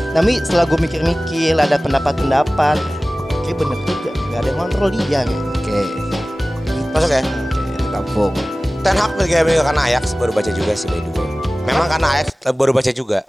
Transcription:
Already playing: C2 C3 G3 B3 D4 E4 G4 B4 E5 A5 G6
0.10 shaker
0.21 D2, kick, closed hi-hat, shaker
0.37 shaker
0.49 C2, snare, closed hi-hat, shaker
0.66 shaker
0.77 C2 G3 B3 E4, kick, closed hi-hat, shaker
0.94 shaker
1.04 E2 E3 G3 B3 E4 F#4 G4 B4 F#6, kick, closed hi-hat, shaker
1.22 shaker
1.34 G6, closed hi-hat, shaker
1.48 E2, shaker
1.61 E3, snare, closed hi-hat, shaker
1.78 shaker
1.89 E2 E6, kick, closed hi-hat, shaker
2.06 shaker
2.17 E3 G3 B3 E4 F#4 G4 A4 E6, kick, closed hi-hat, shaker
2.35 shaker
2.46 G2 E6, kick, closed hi-hat, shaker
2.62 shaker
2.73 E2, snare, closed hi-hat, shaker
2.90 shaker
3.01 F#1 D6, kick, closed hi-hat, shaker
3.18 shaker
3.29 G1 G2 D3 F#3 B3 D4 F#4 A4 B4, kick, closed hi-hat, shaker
3.46 shaker
3.57 G1 D6, closed hi-hat, shaker
3.74 shaker
3.86 D3 F#3 B3 D4, snare, closed hi-hat, shaker
4.03 shaker
4.15 G1, kick, snare, closed hi-hat, shaker
4.31 shaker
4.42 G2 D3 F#3 B3 D4 F#4 A4 B4 F#6, kick, closed hi-hat, shaker
4.59 shaker
4.70 B1, kick, closed hi-hat, shaker
4.87 shaker
4.98 G1, snare, closed hi-hat, shaker
5.15 shaker
5.26 A1 G3 C4 E4 G4 A4 A#4 A5 E6, kick, closed hi-hat, shaker
5.34 B4
5.44 shaker
5.54 A1 A2 E3 G3 C4 E4, kick, closed hi-hat, shaker
5.72 shaker
5.82 E6, closed hi-hat, shaker
5.98 A1, shaker
6.09 E3 G3 C4 E4, snare, closed hi-hat, shaker
6.28 shaker
6.39 A1 F#6, kick, closed hi-hat, shaker
6.55 shaker
6.67 A2 E3 G3 C4 E4 G4 D5 G6, kick, closed hi-hat, shaker
6.83 shaker
6.94 B1, kick, closed hi-hat, shaker
7.10 shaker
7.23 C2, snare, closed hi-hat, shaker
7.39 shaker
7.49 B1 G3 C4 E4 E6, kick, closed hi-hat, shaker
7.66 shaker
7.78 C2 C3 G3 B3 D4 E4 G4 B4 B5, kick, closed hi-hat, shaker
7.95 shaker
8.06 C2 E6, closed hi-hat, shaker
8.23 shaker
8.34 C3 G3 B3 E4, snare, closed hi-hat, shaker
8.51 shaker
8.64 C2, kick, closed hi-hat, shaker
8.79 shaker
8.91 C3 G3 B3 D4 E4 G4 B4 G6, kick, closed hi-hat, shaker
9.07 shaker
9.19 D2, kick, closed hi-hat, shaker
9.34 shaker
9.47 C2, snare, closed hi-hat, shaker
9.62 shaker
9.75 C2 G3 B3 E4 F#6, kick, open hi-hat, shaker
9.91 shaker
10.02 E2 E3 G3 B3 E4 F#4 G4 B4 F#5, kick, closed hi-hat, shaker
10.18 shaker
10.30 closed hi-hat, shaker
10.45 E2, shaker
10.58 E3 G3, snare, closed hi-hat, shaker
10.62 B3 F#4
10.74 shaker
10.86 E2 E6, kick, snare, closed hi-hat, shaker
11.02 shaker
11.14 D2 D3 A3 C4 E4 F#4 A4 C5 D5 C6 D6, kick, closed hi-hat, shaker
11.18 F#4
11.30 shaker
11.43 F#2, kick, closed hi-hat, shaker
11.47 A4
11.58 shaker
11.71 D2, snare, closed hi-hat, shaker
11.76 B4
11.86 shaker
11.99 F#1 A3 C4 F#4 D5, kick, closed hi-hat, shaker
12.14 shaker
12.27 D4

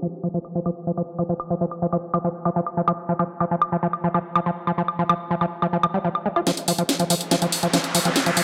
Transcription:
0.02 F3
0.24 F3, high woodblock
0.34 F3
0.45 high woodblock
0.55 F3
0.66 F3, high woodblock
0.87 F3
0.97 F3, high woodblock
1.19 F3, high woodblock
1.29 F3
1.40 high woodblock
1.50 F3
1.61 F3
1.71 high woodblock
1.82 F3
1.93 F3, high woodblock
2.14 F3, high woodblock
2.24 F3
2.45 F3, high woodblock
2.56 F3
2.67 high woodblock
2.77 F3
2.88 F3, high woodblock
3.09 F3
3.19 F3, high woodblock
3.40 F3, high woodblock
3.51 F3
3.62 high woodblock
3.72 F3
3.83 F3
3.93 high woodblock
4.04 F3
4.14 F3, high woodblock
4.36 F3, high woodblock
4.46 F3
4.67 F3, high woodblock
4.78 F3
4.88 high woodblock
4.99 F3
5.09 F3, high woodblock
5.31 F3
5.41 F3, high woodblock
5.62 F3, high woodblock
5.73 F3
5.83 F3, high woodblock
5.94 G3
6.05 F3
6.15 high woodblock
6.26 G#3
6.36 F4, high woodblock
6.47 F3, snare, closed hi-hat, riser
6.57 closed hi-hat
6.68 F3, open hi-hat
6.78 F3, closed hi-hat
6.89 snare, closed hi-hat
7.00 F3, closed hi-hat
7.10 F3, open hi-hat
7.21 closed hi-hat
7.31 F3, snare, closed hi-hat
7.42 F3, closed hi-hat
7.52 open hi-hat
7.63 F3, closed hi-hat
7.74 F3, snare, closed hi-hat
7.84 closed hi-hat
7.95 F3, open hi-hat
8.05 F3 C4, closed hi-hat
8.16 C4, snare, closed hi-hat
8.26 F3, closed hi-hat
8.37 F3, open hi-hat

